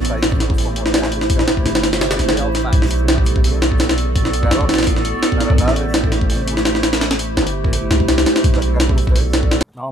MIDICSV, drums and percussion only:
0, 0, Header, 1, 2, 480
1, 0, Start_track
1, 0, Tempo, 357143
1, 1746, Time_signature, 4, 2, 24, 8
1, 12940, End_track
2, 0, Start_track
2, 0, Title_t, "Drums"
2, 63, Note_on_c, 9, 46, 71
2, 198, Note_off_c, 9, 46, 0
2, 303, Note_on_c, 9, 38, 124
2, 303, Note_on_c, 9, 46, 90
2, 431, Note_on_c, 9, 36, 101
2, 438, Note_off_c, 9, 38, 0
2, 438, Note_off_c, 9, 46, 0
2, 542, Note_on_c, 9, 38, 50
2, 542, Note_on_c, 9, 46, 69
2, 565, Note_off_c, 9, 36, 0
2, 671, Note_on_c, 9, 36, 102
2, 677, Note_off_c, 9, 38, 0
2, 677, Note_off_c, 9, 46, 0
2, 783, Note_on_c, 9, 46, 84
2, 806, Note_off_c, 9, 36, 0
2, 917, Note_off_c, 9, 46, 0
2, 1023, Note_on_c, 9, 46, 72
2, 1151, Note_on_c, 9, 38, 59
2, 1157, Note_off_c, 9, 46, 0
2, 1264, Note_off_c, 9, 38, 0
2, 1264, Note_on_c, 9, 38, 121
2, 1264, Note_on_c, 9, 46, 90
2, 1391, Note_off_c, 9, 38, 0
2, 1391, Note_on_c, 9, 38, 55
2, 1398, Note_off_c, 9, 46, 0
2, 1503, Note_on_c, 9, 46, 69
2, 1525, Note_off_c, 9, 38, 0
2, 1631, Note_on_c, 9, 38, 54
2, 1637, Note_off_c, 9, 46, 0
2, 1744, Note_on_c, 9, 36, 116
2, 1744, Note_on_c, 9, 46, 91
2, 1765, Note_off_c, 9, 38, 0
2, 1872, Note_on_c, 9, 38, 58
2, 1878, Note_off_c, 9, 36, 0
2, 1878, Note_off_c, 9, 46, 0
2, 1984, Note_off_c, 9, 38, 0
2, 1984, Note_on_c, 9, 38, 107
2, 1984, Note_on_c, 9, 46, 82
2, 2113, Note_on_c, 9, 36, 83
2, 2119, Note_off_c, 9, 38, 0
2, 2119, Note_off_c, 9, 46, 0
2, 2226, Note_on_c, 9, 38, 46
2, 2226, Note_on_c, 9, 46, 66
2, 2247, Note_off_c, 9, 36, 0
2, 2354, Note_off_c, 9, 38, 0
2, 2354, Note_off_c, 9, 46, 0
2, 2354, Note_on_c, 9, 38, 107
2, 2354, Note_on_c, 9, 46, 82
2, 2466, Note_off_c, 9, 38, 0
2, 2466, Note_off_c, 9, 46, 0
2, 2466, Note_on_c, 9, 38, 107
2, 2466, Note_on_c, 9, 46, 81
2, 2593, Note_off_c, 9, 38, 0
2, 2593, Note_off_c, 9, 46, 0
2, 2593, Note_on_c, 9, 38, 110
2, 2593, Note_on_c, 9, 46, 80
2, 2705, Note_off_c, 9, 38, 0
2, 2705, Note_off_c, 9, 46, 0
2, 2705, Note_on_c, 9, 38, 111
2, 2705, Note_on_c, 9, 46, 81
2, 2832, Note_off_c, 9, 38, 0
2, 2832, Note_off_c, 9, 46, 0
2, 2832, Note_on_c, 9, 38, 110
2, 2832, Note_on_c, 9, 46, 83
2, 2946, Note_off_c, 9, 38, 0
2, 2946, Note_off_c, 9, 46, 0
2, 2946, Note_on_c, 9, 38, 39
2, 2946, Note_on_c, 9, 46, 70
2, 3073, Note_off_c, 9, 38, 0
2, 3073, Note_on_c, 9, 38, 118
2, 3080, Note_off_c, 9, 46, 0
2, 3187, Note_on_c, 9, 46, 90
2, 3207, Note_off_c, 9, 38, 0
2, 3321, Note_off_c, 9, 46, 0
2, 3425, Note_on_c, 9, 38, 42
2, 3425, Note_on_c, 9, 46, 70
2, 3560, Note_off_c, 9, 38, 0
2, 3560, Note_off_c, 9, 46, 0
2, 3665, Note_on_c, 9, 36, 114
2, 3665, Note_on_c, 9, 46, 93
2, 3792, Note_on_c, 9, 38, 51
2, 3799, Note_off_c, 9, 36, 0
2, 3799, Note_off_c, 9, 46, 0
2, 3906, Note_on_c, 9, 46, 69
2, 3927, Note_off_c, 9, 38, 0
2, 4041, Note_off_c, 9, 46, 0
2, 4145, Note_on_c, 9, 38, 122
2, 4145, Note_on_c, 9, 46, 91
2, 4273, Note_on_c, 9, 36, 98
2, 4279, Note_off_c, 9, 38, 0
2, 4279, Note_off_c, 9, 46, 0
2, 4387, Note_on_c, 9, 46, 68
2, 4407, Note_off_c, 9, 36, 0
2, 4513, Note_on_c, 9, 36, 97
2, 4521, Note_off_c, 9, 46, 0
2, 4626, Note_on_c, 9, 46, 81
2, 4648, Note_off_c, 9, 36, 0
2, 4761, Note_off_c, 9, 46, 0
2, 4866, Note_on_c, 9, 38, 112
2, 4866, Note_on_c, 9, 46, 82
2, 4993, Note_on_c, 9, 36, 87
2, 5001, Note_off_c, 9, 38, 0
2, 5001, Note_off_c, 9, 46, 0
2, 5105, Note_on_c, 9, 38, 107
2, 5105, Note_on_c, 9, 46, 83
2, 5127, Note_off_c, 9, 36, 0
2, 5233, Note_off_c, 9, 38, 0
2, 5233, Note_off_c, 9, 46, 0
2, 5233, Note_on_c, 9, 38, 110
2, 5233, Note_on_c, 9, 46, 85
2, 5346, Note_off_c, 9, 46, 0
2, 5346, Note_on_c, 9, 46, 61
2, 5368, Note_off_c, 9, 38, 0
2, 5480, Note_off_c, 9, 46, 0
2, 5585, Note_on_c, 9, 36, 119
2, 5586, Note_on_c, 9, 46, 91
2, 5714, Note_on_c, 9, 38, 58
2, 5720, Note_off_c, 9, 36, 0
2, 5721, Note_off_c, 9, 46, 0
2, 5826, Note_on_c, 9, 46, 69
2, 5849, Note_off_c, 9, 38, 0
2, 5953, Note_on_c, 9, 36, 96
2, 5960, Note_off_c, 9, 46, 0
2, 6064, Note_on_c, 9, 38, 120
2, 6064, Note_on_c, 9, 46, 94
2, 6087, Note_off_c, 9, 36, 0
2, 6192, Note_on_c, 9, 36, 99
2, 6199, Note_off_c, 9, 38, 0
2, 6199, Note_off_c, 9, 46, 0
2, 6304, Note_on_c, 9, 38, 89
2, 6304, Note_on_c, 9, 46, 67
2, 6327, Note_off_c, 9, 36, 0
2, 6367, Note_off_c, 9, 38, 0
2, 6367, Note_off_c, 9, 46, 0
2, 6367, Note_on_c, 9, 38, 91
2, 6367, Note_on_c, 9, 46, 72
2, 6430, Note_off_c, 9, 38, 0
2, 6430, Note_off_c, 9, 46, 0
2, 6430, Note_on_c, 9, 38, 91
2, 6430, Note_on_c, 9, 46, 69
2, 6487, Note_off_c, 9, 38, 0
2, 6487, Note_off_c, 9, 46, 0
2, 6487, Note_on_c, 9, 38, 93
2, 6487, Note_on_c, 9, 46, 70
2, 6544, Note_off_c, 9, 46, 0
2, 6544, Note_on_c, 9, 36, 102
2, 6544, Note_on_c, 9, 46, 81
2, 6622, Note_off_c, 9, 38, 0
2, 6672, Note_on_c, 9, 38, 46
2, 6678, Note_off_c, 9, 46, 0
2, 6679, Note_off_c, 9, 36, 0
2, 6785, Note_on_c, 9, 46, 63
2, 6807, Note_off_c, 9, 38, 0
2, 6919, Note_off_c, 9, 46, 0
2, 7024, Note_on_c, 9, 38, 108
2, 7024, Note_on_c, 9, 46, 82
2, 7152, Note_on_c, 9, 36, 91
2, 7158, Note_off_c, 9, 38, 0
2, 7158, Note_off_c, 9, 46, 0
2, 7264, Note_on_c, 9, 38, 44
2, 7264, Note_on_c, 9, 46, 62
2, 7286, Note_off_c, 9, 36, 0
2, 7392, Note_on_c, 9, 36, 86
2, 7398, Note_off_c, 9, 38, 0
2, 7398, Note_off_c, 9, 46, 0
2, 7503, Note_on_c, 9, 46, 91
2, 7504, Note_off_c, 9, 36, 0
2, 7504, Note_on_c, 9, 36, 113
2, 7631, Note_on_c, 9, 38, 52
2, 7638, Note_off_c, 9, 36, 0
2, 7638, Note_off_c, 9, 46, 0
2, 7744, Note_on_c, 9, 46, 70
2, 7766, Note_off_c, 9, 38, 0
2, 7878, Note_off_c, 9, 46, 0
2, 7983, Note_on_c, 9, 38, 120
2, 7983, Note_on_c, 9, 46, 94
2, 8112, Note_on_c, 9, 36, 103
2, 8118, Note_off_c, 9, 38, 0
2, 8118, Note_off_c, 9, 46, 0
2, 8224, Note_on_c, 9, 38, 50
2, 8224, Note_on_c, 9, 46, 70
2, 8247, Note_off_c, 9, 36, 0
2, 8352, Note_on_c, 9, 36, 97
2, 8358, Note_off_c, 9, 38, 0
2, 8358, Note_off_c, 9, 46, 0
2, 8463, Note_on_c, 9, 46, 85
2, 8486, Note_off_c, 9, 36, 0
2, 8597, Note_off_c, 9, 46, 0
2, 8703, Note_on_c, 9, 46, 72
2, 8831, Note_on_c, 9, 38, 57
2, 8837, Note_off_c, 9, 46, 0
2, 8942, Note_off_c, 9, 38, 0
2, 8942, Note_on_c, 9, 38, 120
2, 8942, Note_on_c, 9, 46, 93
2, 9071, Note_off_c, 9, 38, 0
2, 9071, Note_on_c, 9, 38, 55
2, 9077, Note_off_c, 9, 46, 0
2, 9184, Note_off_c, 9, 38, 0
2, 9184, Note_on_c, 9, 38, 109
2, 9184, Note_on_c, 9, 46, 83
2, 9312, Note_off_c, 9, 38, 0
2, 9312, Note_off_c, 9, 46, 0
2, 9312, Note_on_c, 9, 38, 109
2, 9312, Note_on_c, 9, 46, 84
2, 9426, Note_off_c, 9, 38, 0
2, 9426, Note_off_c, 9, 46, 0
2, 9426, Note_on_c, 9, 38, 109
2, 9426, Note_on_c, 9, 46, 83
2, 9553, Note_off_c, 9, 38, 0
2, 9553, Note_off_c, 9, 46, 0
2, 9553, Note_on_c, 9, 38, 110
2, 9553, Note_on_c, 9, 46, 86
2, 9666, Note_off_c, 9, 46, 0
2, 9666, Note_on_c, 9, 46, 82
2, 9688, Note_off_c, 9, 38, 0
2, 9801, Note_off_c, 9, 46, 0
2, 9908, Note_on_c, 9, 38, 111
2, 10035, Note_on_c, 9, 46, 79
2, 10042, Note_off_c, 9, 38, 0
2, 10169, Note_off_c, 9, 46, 0
2, 10274, Note_on_c, 9, 36, 100
2, 10389, Note_on_c, 9, 46, 92
2, 10409, Note_off_c, 9, 36, 0
2, 10523, Note_off_c, 9, 46, 0
2, 10627, Note_on_c, 9, 38, 108
2, 10627, Note_on_c, 9, 46, 83
2, 10754, Note_on_c, 9, 36, 86
2, 10762, Note_off_c, 9, 38, 0
2, 10762, Note_off_c, 9, 46, 0
2, 10866, Note_on_c, 9, 38, 107
2, 10866, Note_on_c, 9, 46, 82
2, 10888, Note_off_c, 9, 36, 0
2, 10994, Note_off_c, 9, 38, 0
2, 10994, Note_off_c, 9, 46, 0
2, 10994, Note_on_c, 9, 38, 113
2, 10994, Note_on_c, 9, 46, 84
2, 11106, Note_off_c, 9, 38, 0
2, 11106, Note_off_c, 9, 46, 0
2, 11106, Note_on_c, 9, 38, 106
2, 11106, Note_on_c, 9, 46, 82
2, 11234, Note_off_c, 9, 38, 0
2, 11234, Note_off_c, 9, 46, 0
2, 11234, Note_on_c, 9, 38, 108
2, 11234, Note_on_c, 9, 46, 82
2, 11346, Note_off_c, 9, 46, 0
2, 11346, Note_on_c, 9, 36, 114
2, 11346, Note_on_c, 9, 46, 91
2, 11368, Note_off_c, 9, 38, 0
2, 11475, Note_on_c, 9, 38, 49
2, 11480, Note_off_c, 9, 36, 0
2, 11481, Note_off_c, 9, 46, 0
2, 11586, Note_on_c, 9, 46, 72
2, 11609, Note_off_c, 9, 38, 0
2, 11720, Note_off_c, 9, 46, 0
2, 11826, Note_on_c, 9, 38, 120
2, 11826, Note_on_c, 9, 46, 92
2, 11954, Note_on_c, 9, 36, 96
2, 11961, Note_off_c, 9, 38, 0
2, 11961, Note_off_c, 9, 46, 0
2, 12066, Note_on_c, 9, 46, 71
2, 12088, Note_off_c, 9, 36, 0
2, 12193, Note_on_c, 9, 36, 101
2, 12200, Note_off_c, 9, 46, 0
2, 12306, Note_on_c, 9, 46, 83
2, 12328, Note_off_c, 9, 36, 0
2, 12440, Note_off_c, 9, 46, 0
2, 12546, Note_on_c, 9, 38, 110
2, 12546, Note_on_c, 9, 46, 80
2, 12674, Note_on_c, 9, 36, 87
2, 12681, Note_off_c, 9, 38, 0
2, 12681, Note_off_c, 9, 46, 0
2, 12787, Note_on_c, 9, 38, 110
2, 12787, Note_on_c, 9, 46, 83
2, 12808, Note_off_c, 9, 36, 0
2, 12922, Note_off_c, 9, 38, 0
2, 12922, Note_off_c, 9, 46, 0
2, 12940, End_track
0, 0, End_of_file